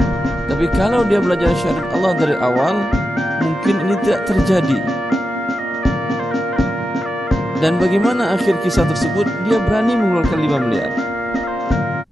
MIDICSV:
0, 0, Header, 1, 3, 480
1, 0, Start_track
1, 0, Key_signature, -2, "major"
1, 0, Tempo, 487805
1, 2, Time_signature, 6, 3, 24, 8
1, 11856, End_track
2, 0, Start_track
2, 0, Title_t, "Bagpipes"
2, 0, Program_c, 0, 109
2, 0, Note_on_c, 0, 46, 89
2, 0, Note_on_c, 0, 58, 89
2, 0, Note_on_c, 0, 70, 80
2, 1436, Note_off_c, 0, 70, 0
2, 1436, Note_on_c, 0, 72, 96
2, 1759, Note_off_c, 0, 72, 0
2, 1759, Note_on_c, 0, 77, 84
2, 1796, Note_off_c, 0, 77, 0
2, 1796, Note_on_c, 0, 74, 84
2, 1908, Note_off_c, 0, 74, 0
2, 1908, Note_on_c, 0, 75, 102
2, 2150, Note_off_c, 0, 75, 0
2, 2150, Note_on_c, 0, 77, 101
2, 2228, Note_off_c, 0, 77, 0
2, 2228, Note_on_c, 0, 79, 90
2, 2292, Note_off_c, 0, 79, 0
2, 2292, Note_on_c, 0, 77, 109
2, 2514, Note_off_c, 0, 77, 0
2, 2514, Note_on_c, 0, 75, 87
2, 2551, Note_off_c, 0, 75, 0
2, 2551, Note_on_c, 0, 74, 78
2, 2574, Note_off_c, 0, 74, 0
2, 2574, Note_on_c, 0, 75, 90
2, 2632, Note_off_c, 0, 75, 0
2, 2632, Note_on_c, 0, 74, 101
2, 2871, Note_off_c, 0, 74, 0
2, 2871, Note_on_c, 0, 77, 113
2, 3117, Note_off_c, 0, 77, 0
2, 3117, Note_on_c, 0, 79, 108
2, 3358, Note_off_c, 0, 79, 0
2, 3358, Note_on_c, 0, 72, 96
2, 3590, Note_off_c, 0, 72, 0
2, 3590, Note_on_c, 0, 74, 104
2, 3727, Note_off_c, 0, 74, 0
2, 3727, Note_on_c, 0, 75, 70
2, 3748, Note_off_c, 0, 75, 0
2, 3748, Note_on_c, 0, 74, 101
2, 3840, Note_off_c, 0, 74, 0
2, 3840, Note_on_c, 0, 77, 64
2, 3876, Note_off_c, 0, 77, 0
2, 3876, Note_on_c, 0, 72, 64
2, 3914, Note_off_c, 0, 72, 0
2, 3914, Note_on_c, 0, 74, 96
2, 4077, Note_off_c, 0, 74, 0
2, 4077, Note_on_c, 0, 70, 95
2, 4252, Note_off_c, 0, 70, 0
2, 4252, Note_on_c, 0, 75, 81
2, 4306, Note_off_c, 0, 75, 0
2, 4306, Note_on_c, 0, 74, 101
2, 4634, Note_off_c, 0, 74, 0
2, 4634, Note_on_c, 0, 77, 82
2, 4676, Note_off_c, 0, 77, 0
2, 4676, Note_on_c, 0, 75, 82
2, 4792, Note_off_c, 0, 75, 0
2, 4792, Note_on_c, 0, 74, 97
2, 5016, Note_off_c, 0, 74, 0
2, 5016, Note_on_c, 0, 77, 101
2, 5495, Note_off_c, 0, 77, 0
2, 5495, Note_on_c, 0, 75, 100
2, 5735, Note_off_c, 0, 75, 0
2, 5735, Note_on_c, 0, 74, 100
2, 6096, Note_off_c, 0, 74, 0
2, 6096, Note_on_c, 0, 72, 77
2, 6213, Note_off_c, 0, 72, 0
2, 6213, Note_on_c, 0, 70, 90
2, 6424, Note_off_c, 0, 70, 0
2, 6424, Note_on_c, 0, 72, 90
2, 6458, Note_off_c, 0, 72, 0
2, 6458, Note_on_c, 0, 70, 90
2, 6909, Note_off_c, 0, 70, 0
2, 6909, Note_on_c, 0, 77, 94
2, 6942, Note_off_c, 0, 77, 0
2, 6942, Note_on_c, 0, 74, 94
2, 7156, Note_off_c, 0, 74, 0
2, 7156, Note_on_c, 0, 77, 92
2, 7191, Note_off_c, 0, 77, 0
2, 7191, Note_on_c, 0, 72, 92
2, 7547, Note_off_c, 0, 72, 0
2, 7547, Note_on_c, 0, 74, 77
2, 7669, Note_off_c, 0, 74, 0
2, 7669, Note_on_c, 0, 75, 94
2, 7903, Note_off_c, 0, 75, 0
2, 7903, Note_on_c, 0, 77, 96
2, 8267, Note_off_c, 0, 77, 0
2, 8267, Note_on_c, 0, 75, 94
2, 8385, Note_off_c, 0, 75, 0
2, 8385, Note_on_c, 0, 74, 88
2, 8594, Note_off_c, 0, 74, 0
2, 8594, Note_on_c, 0, 77, 99
2, 8636, Note_off_c, 0, 77, 0
2, 8636, Note_on_c, 0, 74, 99
2, 8872, Note_off_c, 0, 74, 0
2, 8872, Note_on_c, 0, 75, 91
2, 9117, Note_off_c, 0, 75, 0
2, 9117, Note_on_c, 0, 77, 94
2, 9353, Note_off_c, 0, 77, 0
2, 9353, Note_on_c, 0, 74, 97
2, 9839, Note_off_c, 0, 74, 0
2, 9839, Note_on_c, 0, 77, 95
2, 10085, Note_off_c, 0, 77, 0
2, 10085, Note_on_c, 0, 72, 93
2, 10160, Note_off_c, 0, 72, 0
2, 10160, Note_on_c, 0, 74, 82
2, 10210, Note_off_c, 0, 74, 0
2, 10210, Note_on_c, 0, 72, 101
2, 10403, Note_off_c, 0, 72, 0
2, 10403, Note_on_c, 0, 77, 82
2, 10445, Note_off_c, 0, 77, 0
2, 10445, Note_on_c, 0, 74, 82
2, 10572, Note_off_c, 0, 74, 0
2, 10572, Note_on_c, 0, 75, 95
2, 10805, Note_off_c, 0, 75, 0
2, 10805, Note_on_c, 0, 77, 99
2, 11171, Note_off_c, 0, 77, 0
2, 11171, Note_on_c, 0, 75, 84
2, 11254, Note_off_c, 0, 75, 0
2, 11254, Note_on_c, 0, 77, 82
2, 11288, Note_off_c, 0, 77, 0
2, 11288, Note_on_c, 0, 72, 82
2, 11529, Note_off_c, 0, 72, 0
2, 11529, Note_on_c, 0, 70, 79
2, 11856, Note_off_c, 0, 46, 0
2, 11856, Note_off_c, 0, 58, 0
2, 11856, Note_off_c, 0, 70, 0
2, 11856, End_track
3, 0, Start_track
3, 0, Title_t, "Drums"
3, 0, Note_on_c, 9, 35, 61
3, 0, Note_on_c, 9, 38, 95
3, 98, Note_off_c, 9, 35, 0
3, 98, Note_off_c, 9, 38, 0
3, 120, Note_on_c, 9, 38, 32
3, 219, Note_off_c, 9, 38, 0
3, 242, Note_on_c, 9, 38, 76
3, 340, Note_off_c, 9, 38, 0
3, 360, Note_on_c, 9, 38, 27
3, 458, Note_off_c, 9, 38, 0
3, 479, Note_on_c, 9, 38, 68
3, 578, Note_off_c, 9, 38, 0
3, 720, Note_on_c, 9, 35, 49
3, 720, Note_on_c, 9, 38, 85
3, 818, Note_off_c, 9, 35, 0
3, 818, Note_off_c, 9, 38, 0
3, 963, Note_on_c, 9, 38, 72
3, 1061, Note_off_c, 9, 38, 0
3, 1085, Note_on_c, 9, 38, 23
3, 1184, Note_off_c, 9, 38, 0
3, 1198, Note_on_c, 9, 38, 70
3, 1296, Note_off_c, 9, 38, 0
3, 1439, Note_on_c, 9, 35, 52
3, 1439, Note_on_c, 9, 38, 78
3, 1538, Note_off_c, 9, 35, 0
3, 1538, Note_off_c, 9, 38, 0
3, 1674, Note_on_c, 9, 38, 70
3, 1772, Note_off_c, 9, 38, 0
3, 1913, Note_on_c, 9, 38, 71
3, 2012, Note_off_c, 9, 38, 0
3, 2158, Note_on_c, 9, 38, 79
3, 2256, Note_off_c, 9, 38, 0
3, 2518, Note_on_c, 9, 38, 64
3, 2616, Note_off_c, 9, 38, 0
3, 2761, Note_on_c, 9, 38, 26
3, 2859, Note_off_c, 9, 38, 0
3, 2881, Note_on_c, 9, 35, 53
3, 2881, Note_on_c, 9, 38, 80
3, 2979, Note_off_c, 9, 35, 0
3, 2979, Note_off_c, 9, 38, 0
3, 3120, Note_on_c, 9, 38, 76
3, 3218, Note_off_c, 9, 38, 0
3, 3242, Note_on_c, 9, 38, 28
3, 3340, Note_off_c, 9, 38, 0
3, 3354, Note_on_c, 9, 38, 76
3, 3453, Note_off_c, 9, 38, 0
3, 3596, Note_on_c, 9, 38, 88
3, 3694, Note_off_c, 9, 38, 0
3, 3958, Note_on_c, 9, 38, 67
3, 4056, Note_off_c, 9, 38, 0
3, 4314, Note_on_c, 9, 35, 54
3, 4314, Note_on_c, 9, 38, 87
3, 4412, Note_off_c, 9, 35, 0
3, 4412, Note_off_c, 9, 38, 0
3, 4556, Note_on_c, 9, 38, 79
3, 4654, Note_off_c, 9, 38, 0
3, 4796, Note_on_c, 9, 38, 77
3, 4895, Note_off_c, 9, 38, 0
3, 5038, Note_on_c, 9, 38, 101
3, 5136, Note_off_c, 9, 38, 0
3, 5398, Note_on_c, 9, 38, 66
3, 5497, Note_off_c, 9, 38, 0
3, 5640, Note_on_c, 9, 38, 27
3, 5738, Note_off_c, 9, 38, 0
3, 5758, Note_on_c, 9, 35, 58
3, 5758, Note_on_c, 9, 38, 97
3, 5857, Note_off_c, 9, 35, 0
3, 5857, Note_off_c, 9, 38, 0
3, 5999, Note_on_c, 9, 38, 78
3, 6098, Note_off_c, 9, 38, 0
3, 6123, Note_on_c, 9, 38, 31
3, 6221, Note_off_c, 9, 38, 0
3, 6240, Note_on_c, 9, 38, 80
3, 6338, Note_off_c, 9, 38, 0
3, 6479, Note_on_c, 9, 35, 56
3, 6479, Note_on_c, 9, 38, 101
3, 6578, Note_off_c, 9, 35, 0
3, 6578, Note_off_c, 9, 38, 0
3, 6836, Note_on_c, 9, 38, 68
3, 6934, Note_off_c, 9, 38, 0
3, 7195, Note_on_c, 9, 35, 59
3, 7195, Note_on_c, 9, 38, 94
3, 7293, Note_off_c, 9, 35, 0
3, 7293, Note_off_c, 9, 38, 0
3, 7431, Note_on_c, 9, 38, 80
3, 7530, Note_off_c, 9, 38, 0
3, 7673, Note_on_c, 9, 38, 77
3, 7772, Note_off_c, 9, 38, 0
3, 7911, Note_on_c, 9, 38, 96
3, 8010, Note_off_c, 9, 38, 0
3, 8270, Note_on_c, 9, 38, 75
3, 8368, Note_off_c, 9, 38, 0
3, 8510, Note_on_c, 9, 38, 29
3, 8608, Note_off_c, 9, 38, 0
3, 8628, Note_on_c, 9, 35, 64
3, 8628, Note_on_c, 9, 38, 90
3, 8726, Note_off_c, 9, 35, 0
3, 8726, Note_off_c, 9, 38, 0
3, 8871, Note_on_c, 9, 38, 84
3, 8969, Note_off_c, 9, 38, 0
3, 8991, Note_on_c, 9, 38, 30
3, 9090, Note_off_c, 9, 38, 0
3, 9110, Note_on_c, 9, 38, 75
3, 9209, Note_off_c, 9, 38, 0
3, 9357, Note_on_c, 9, 38, 89
3, 9455, Note_off_c, 9, 38, 0
3, 9713, Note_on_c, 9, 38, 59
3, 9811, Note_off_c, 9, 38, 0
3, 10074, Note_on_c, 9, 35, 49
3, 10074, Note_on_c, 9, 38, 82
3, 10172, Note_off_c, 9, 35, 0
3, 10172, Note_off_c, 9, 38, 0
3, 10312, Note_on_c, 9, 38, 66
3, 10410, Note_off_c, 9, 38, 0
3, 10559, Note_on_c, 9, 38, 70
3, 10658, Note_off_c, 9, 38, 0
3, 10797, Note_on_c, 9, 38, 80
3, 10895, Note_off_c, 9, 38, 0
3, 11161, Note_on_c, 9, 38, 69
3, 11260, Note_off_c, 9, 38, 0
3, 11404, Note_on_c, 9, 38, 28
3, 11503, Note_off_c, 9, 38, 0
3, 11518, Note_on_c, 9, 35, 58
3, 11518, Note_on_c, 9, 38, 88
3, 11616, Note_off_c, 9, 35, 0
3, 11616, Note_off_c, 9, 38, 0
3, 11856, End_track
0, 0, End_of_file